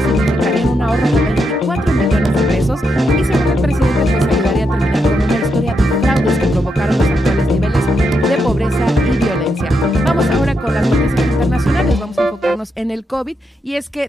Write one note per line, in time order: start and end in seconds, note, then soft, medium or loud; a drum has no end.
0.00 0.14 C2 medium
0.04 0.22 G3 medium
0.04 0.15 D4 medium
0.04 0.15 D#4 medium
0.04 0.16 A#4 loud
0.04 snare soft
0.15 0.38 D2 medium
0.15 0.30 F3 medium
0.15 0.31 A3 medium
0.15 0.30 C4 medium
0.15 0.30 F4 medium
0.15 kick medium
0.15 closed hi-hat medium
0.15 claves medium
0.28 0.41 C4 medium
0.28 0.41 F4 medium
0.28 high conga medium
0.32 0.40 A3 soft
0.39 0.49 F3 medium
0.39 0.56 F3 medium
0.39 0.56 A3 medium
0.39 0.65 C4 medium
0.39 0.57 C4 medium
0.39 0.65 F4 medium
0.39 0.57 F4 medium
0.39 0.65 A4 medium
0.39 0.62 F5 medium
0.39 snare medium
0.39 closed hi-hat soft
0.53 0.71 F3 medium
0.53 snare medium
0.53 claves medium
0.64 0.99 C2 medium
0.64 1.10 A5 medium
0.64 closed hi-hat medium
0.64 high conga medium
0.79 0.90 A3 soft
0.79 0.90 C4 medium
0.88 1.06 F3 medium
0.88 1.06 A3 medium
0.88 1.06 C4 medium
0.88 1.06 F4 medium
0.88 open hi-hat medium
0.88 claves medium
1.03 1.13 D3 medium
1.03 snare medium
1.12 1.36 C2 medium
1.12 1.30 D3 medium
1.12 1.28 D#3 medium
1.12 1.28 A#3 medium
1.12 1.27 C4 medium
1.12 1.27 D4 medium
1.12 1.27 D#4 medium
1.12 1.27 A#4 medium
1.12 kick medium
1.12 snare soft
1.12 closed hi-hat medium
1.12 low conga medium
1.16 1.27 G4 medium
1.27 1.37 A#3 soft
1.27 1.38 C4 medium
1.27 1.38 G4 medium
1.27 kick medium
1.36 1.55 D#3 medium
1.36 1.54 D#3 medium
1.36 1.54 A#3 medium
1.36 1.54 C4 medium
1.36 1.54 G4 medium
1.36 snare medium
1.36 closed hi-hat soft
1.36 high conga medium
1.36 claves medium
1.50 1.67 D4 medium
1.50 1.67 D#4 medium
1.50 1.67 A#4 medium
1.62 1.79 F3 medium
1.62 closed hi-hat medium
1.75 1.86 A#3 soft
1.75 1.86 C4 soft
1.75 1.87 G4 medium
1.75 low conga medium
1.75 claves medium
1.86 1.99 C2 medium
1.86 2.02 D#3 medium
1.86 2.02 A#3 medium
1.86 2.03 C4 medium
1.86 2.03 G4 medium
1.86 kick medium
1.86 open hi-hat medium
1.86 high conga medium
1.86 low conga medium
1.98 2.17 G3 medium
1.98 2.10 D4 medium
1.98 2.10 D#4 medium
1.98 2.10 A#4 medium
2.11 2.46 D2 medium
2.11 2.24 C4 medium
2.11 2.22 F4 medium
2.11 muted clean electric guitar stroke medium
2.11 kick medium
2.11 closed hi-hat medium
2.11 claves medium
2.24 2.34 C4 soft
2.24 2.35 F4 medium
2.24 high conga medium
2.35 2.44 F3 medium
2.35 2.51 A3 medium
2.35 2.61 C4 medium
2.35 2.51 C4 medium
2.35 2.61 F4 medium
2.35 2.51 F4 medium
2.35 2.61 A4 medium
2.35 snare medium
2.35 closed hi-hat medium
2.48 2.71 A1 medium
2.48 2.66 F3 medium
2.48 snare medium
2.48 claves medium
2.60 closed hi-hat medium
2.60 high conga medium
2.73 2.83 C4 soft
2.73 2.84 F4 medium
2.73 muted fingered electric bass stroke soft
2.83 2.95 D2 medium
2.83 3.00 A3 medium
2.83 3.00 C4 medium
2.83 3.00 F4 medium
2.83 open hi-hat medium
2.83 claves medium
2.96 3.07 C3 medium
2.96 snare medium
3.08 3.78 C2 medium
3.08 3.25 D3 medium
3.08 3.22 A#3 medium
3.08 3.21 C4 medium
3.08 3.22 D4 medium
3.08 3.23 D#4 medium
3.08 3.21 G4 medium
3.08 3.22 A#4 medium
3.08 muted clean electric guitar stroke medium
3.08 kick medium
3.08 closed hi-hat medium
3.08 low conga medium
3.22 3.32 A#3 medium
3.22 3.32 C4 medium
3.22 3.32 G4 soft
3.22 kick medium
3.32 3.49 D#3 medium
3.32 3.50 D#3 medium
3.32 3.49 A#3 medium
3.32 3.49 C4 medium
3.32 3.49 G4 medium
3.32 snare medium
3.32 closed hi-hat medium
3.32 high conga medium
3.32 claves medium
3.45 3.63 D4 medium
3.45 3.63 D#4 medium
3.45 3.62 A#4 medium
3.45 closed hi-hat medium
3.45 high conga medium
3.57 3.75 F3 medium
3.57 closed hi-hat medium
3.57 high conga medium
3.70 3.81 A#3 soft
3.70 3.81 C4 soft
3.70 3.82 G4 medium
3.70 claves medium
3.81 4.04 C2 medium
3.81 3.98 D#3 medium
3.81 3.98 A#3 medium
3.81 3.98 C4 medium
3.81 3.98 G4 medium
3.81 3.94 C5 medium
3.81 open hi-hat medium
3.81 high conga medium
3.81 low conga medium
3.95 4.13 G3 medium
3.95 4.06 D4 medium
3.95 4.06 D#4 medium
3.95 4.06 A#4 medium
3.95 4.06 D#5 medium
4.06 4.29 D2 medium
4.06 4.20 F3 medium
4.06 4.20 A3 medium
4.06 4.21 C4 medium
4.06 4.20 F4 medium
4.06 kick medium
4.06 closed hi-hat medium
4.06 claves medium
4.21 4.30 A3 soft
4.21 4.30 C4 medium
4.21 4.31 F4 medium
4.21 high conga medium
4.30 4.47 F3 medium
4.30 4.40 F3 medium
4.30 4.47 A3 medium
4.30 4.57 C4 medium
4.30 4.47 C4 medium
4.30 4.56 F4 medium
4.30 4.47 F4 medium
4.30 4.57 A4 medium
4.30 kick medium
4.30 snare medium
4.30 closed hi-hat medium
4.44 4.61 F3 medium
4.44 4.55 G5 medium
4.44 kick medium
4.44 snare medium
4.44 claves medium
4.55 4.90 C2 medium
4.55 5.01 A5 medium
4.55 closed hi-hat medium
4.55 high conga medium
4.69 4.80 A3 soft
4.69 4.80 C4 soft
4.69 4.80 F4 medium
4.80 4.96 F3 medium
4.80 4.96 A3 medium
4.80 4.96 C4 medium
4.80 4.97 F4 medium
4.80 closed hi-hat soft
4.80 high conga medium
4.80 claves medium
4.94 5.04 D3 medium
4.94 snare medium
5.04 5.27 C2 medium
5.04 5.22 D3 medium
5.04 5.18 D#3 medium
5.04 5.17 C4 medium
5.04 5.18 D4 medium
5.04 5.18 D#4 medium
5.04 5.16 G4 medium
5.04 5.19 A#4 medium
5.04 muted clean electric guitar stroke medium
5.04 kick medium
5.04 closed hi-hat medium
5.04 low conga medium
5.17 5.28 A#3 soft
5.17 5.28 C4 medium
5.17 5.29 G4 medium
5.17 kick medium
5.17 snare soft
5.29 5.46 D#3 medium
5.29 5.45 A#3 medium
5.29 5.45 C4 medium
5.29 5.45 G4 medium
5.29 muted clean electric guitar stroke medium
5.29 snare medium
5.29 closed hi-hat soft
5.29 high conga medium
5.29 claves medium
5.42 5.59 D4 medium
5.42 5.59 D#4 medium
5.42 5.59 A#4 medium
5.42 snare soft
5.42 high conga medium
5.53 5.71 F3 medium
5.53 closed hi-hat medium
5.53 high conga medium
5.67 5.78 A#3 soft
5.67 5.78 C4 medium
5.67 5.78 G4 medium
5.67 low conga medium
5.67 claves medium
5.78 5.91 C2 medium
5.78 5.94 D#3 medium
5.78 5.94 A#3 medium
5.78 5.95 C4 medium
5.78 5.95 G4 medium
5.78 kick medium
5.78 open hi-hat medium
5.78 high conga medium
5.78 low conga medium
5.91 6.10 G3 medium
5.91 6.02 D4 medium
5.91 6.02 D#4 medium
5.91 6.02 A#4 medium
6.03 6.38 D2 medium
6.03 6.16 A3 medium
6.03 6.15 C4 medium
6.03 6.14 F4 medium
6.03 kick medium
6.03 closed hi-hat medium
6.03 claves medium
6.15 6.26 C4 soft
6.15 6.26 F4 medium
6.15 high conga medium
6.26 6.37 F3 medium
6.26 6.43 A3 medium
6.26 6.52 C4 medium
6.26 6.43 C4 medium
6.26 6.53 F4 medium
6.26 6.43 F4 medium
6.26 6.52 A4 medium
6.26 snare medium
6.26 closed hi-hat medium
6.40 6.63 A1 medium
6.40 6.58 F3 medium
6.40 snare medium
6.40 claves medium
6.52 snare soft
6.52 closed hi-hat medium
6.52 high conga medium
6.65 6.75 C4 soft
6.65 6.76 F4 medium
6.65 muted fingered electric bass stroke soft
6.76 6.89 D2 medium
6.76 6.92 A3 medium
6.76 6.92 C4 medium
6.76 6.93 F4 medium
6.76 open hi-hat medium
6.76 high conga medium
6.76 claves medium
6.89 7.00 C3 medium
6.89 snare medium
7.00 7.70 C2 medium
7.00 7.18 D3 medium
7.00 7.14 D#3 medium
7.00 7.14 A#3 medium
7.00 7.13 C4 medium
7.00 7.14 D4 medium
7.00 7.14 D#4 medium
7.00 7.13 G4 medium
7.00 7.14 A#4 medium
7.00 kick medium
7.00 closed hi-hat medium
7.00 low conga medium
7.14 7.23 A#3 soft
7.14 7.24 C4 soft
7.14 7.25 G4 medium
7.14 kick medium
7.14 snare soft
7.24 7.40 D#3 medium
7.24 7.43 D#3 medium
7.24 7.41 A#3 medium
7.24 7.41 C4 medium
7.24 7.41 G4 medium
7.24 snare medium
7.24 closed hi-hat medium
7.24 high conga medium
7.24 claves medium
7.38 7.55 D4 medium
7.38 7.55 D#4 medium
7.38 7.55 A#4 medium
7.38 closed hi-hat medium
7.38 high conga medium
7.50 7.67 F3 medium
7.50 closed hi-hat medium
7.50 high conga medium
7.63 7.73 A#3 soft
7.63 7.73 C4 soft
7.63 7.73 G4 medium
7.63 claves medium
7.74 7.97 C2 medium
7.74 7.90 D#3 medium
7.74 7.90 A#3 medium
7.74 7.90 C4 medium
7.74 7.90 G4 medium
7.74 kick medium
7.74 open hi-hat medium
7.74 high conga medium
7.74 low conga medium
7.88 8.05 G3 medium
7.88 7.99 D4 medium
7.88 7.99 D#4 medium
7.88 7.99 A#4 medium
7.98 8.21 D2 medium
7.98 8.12 F3 medium
7.98 8.12 A3 medium
7.98 8.12 C4 medium
7.98 8.11 F4 medium
7.98 kick medium
7.98 closed hi-hat medium
7.98 claves medium
8.12 8.23 A3 soft
8.12 8.22 C4 soft
8.12 8.23 F4 medium
8.12 high conga medium
8.22 8.33 F3 medium
8.22 8.39 A3 medium
8.22 8.48 C4 medium
8.22 8.39 C4 medium
8.22 8.49 F4 medium
8.22 8.39 F4 medium
8.22 8.49 A4 medium
8.22 snare medium
8.22 closed hi-hat medium
8.36 8.54 F3 medium
8.36 snare medium
8.36 claves medium
8.47 8.83 C2 medium
8.47 closed hi-hat medium
8.47 high conga medium
8.61 8.71 A3 soft
8.61 8.71 C4 medium
8.61 8.72 F4 medium
8.72 8.88 F3 medium
8.72 8.88 A3 medium
8.72 8.88 C4 medium
8.72 8.88 F4 medium
8.72 open hi-hat medium
8.72 claves medium
8.87 8.96 D3 medium
8.87 snare medium
8.96 9.19 C2 medium
8.96 9.14 D3 medium
8.96 9.10 D#3 medium
8.96 9.10 A#3 medium
8.96 9.09 C4 medium
8.96 9.11 D4 medium
8.96 9.11 D#4 medium
8.96 9.08 G4 medium
8.96 9.11 A#4 medium
8.96 kick medium
8.96 closed hi-hat medium
8.96 low conga medium
9.10 9.20 A#3 soft
9.10 9.21 C4 soft
9.10 9.21 G4 medium
9.10 kick medium
9.10 snare soft
9.21 9.37 D#3 medium
9.21 9.39 D#3 medium
9.21 9.37 A#3 medium
9.21 9.37 C4 medium
9.21 9.37 G4 medium
9.21 snare medium
9.21 closed hi-hat soft
9.21 high conga medium
9.21 claves medium
9.34 9.51 D4 medium
9.34 9.51 D#4 medium
9.34 9.51 A#4 loud
9.34 high conga medium
9.46 9.63 F3 medium
9.46 closed hi-hat medium
9.57 9.70 A#3 soft
9.57 9.70 C4 soft
9.57 9.70 G4 medium
9.57 low conga medium
9.57 claves medium
9.70 9.83 C2 medium
9.70 9.86 D#3 medium
9.70 9.86 A#3 medium
9.70 9.86 C4 medium
9.70 9.87 G4 medium
9.70 kick medium
9.70 open hi-hat medium
9.70 high conga medium
9.70 low conga medium
9.82 10.01 G3 medium
9.82 9.94 D4 medium
9.82 9.94 D#4 medium
9.82 9.94 A#4 loud
9.93 10.30 D2 medium
9.93 10.08 A3 medium
9.93 10.08 C4 medium
9.93 muted clean electric guitar stroke medium
9.93 kick medium
9.93 closed hi-hat medium
9.93 claves medium
10.07 10.19 C4 soft
10.07 10.19 F4 medium
10.07 high conga medium
10.18 10.29 F3 medium
10.18 10.35 A3 medium
10.18 10.44 C4 medium
10.18 10.35 C4 medium
10.18 10.44 F4 medium
10.18 10.35 F4 medium
10.18 10.44 A4 medium
10.18 snare medium
10.18 closed hi-hat soft
10.32 10.55 A1 medium
10.32 10.50 F3 medium
10.32 snare medium
10.32 claves medium
10.43 closed hi-hat medium
10.43 high conga medium
10.56 10.67 C4 soft
10.56 10.67 F4 medium
10.56 muted fingered electric bass stroke soft
10.67 10.80 D2 medium
10.67 10.84 A3 medium
10.67 10.84 C4 medium
10.67 10.84 F4 medium
10.67 open hi-hat medium
10.67 claves medium
10.81 10.92 C3 medium
10.81 snare medium
10.91 11.62 C2 medium
10.91 11.10 D3 medium
10.91 11.06 D#3 medium
10.91 11.06 A#3 medium
10.91 11.06 C4 medium
10.91 11.06 D4 medium
10.91 11.06 D#4 medium
10.91 11.06 G4 medium
10.91 11.06 A#4 medium
10.91 kick medium
10.91 closed hi-hat medium
10.91 low conga medium
11.06 11.17 A#3 soft
11.06 11.17 C4 soft
11.06 11.17 G4 medium
11.06 kick medium
11.17 11.33 D#3 medium
11.17 11.35 D#3 medium
11.17 11.33 A#3 medium
11.17 11.33 C4 medium
11.17 11.34 G4 medium
11.17 snare medium
11.17 closed hi-hat medium
11.17 high conga medium
11.17 claves medium
11.30 11.46 D4 medium
11.30 11.46 D#4 medium
11.30 11.47 A#4 medium
11.30 closed hi-hat medium
11.42 11.59 F3 medium
11.42 closed hi-hat medium
11.42 high conga medium
11.54 11.66 A#3 soft
11.54 11.66 C4 soft
11.54 11.66 G4 medium
11.54 claves medium
11.66 11.89 C2 medium
11.66 11.82 D#3 medium
11.66 11.82 A#3 medium
11.66 11.83 C4 medium
11.66 11.83 G4 medium
11.66 open hi-hat medium
11.66 high conga medium
11.66 low conga medium
11.79 11.97 G3 medium
11.79 11.90 D4 medium
11.79 11.90 D#4 medium
11.79 11.90 A#4 medium
11.91 kick medium
11.91 crash medium
12.18 12.29 F4 medium
12.18 12.28 D5 medium
12.43 12.53 F4 medium
12.43 12.54 C5 medium